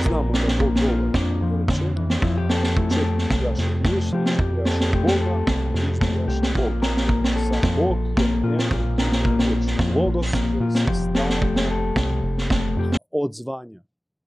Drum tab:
SD |--oo-o--o---o--o|o-oo-o-oo-o-o--o|--oo-o--o-o-o--o|o-oo-o-oo---o--o|
BD |o---o---o---o---|o---o---o---o---|o---o---o---o---|o---o---o---o---|

SD |o-oo-o-oo--oo--o|--oo-o--o--oo--o|
BD |o---o---o---o---|o---o---o---o---|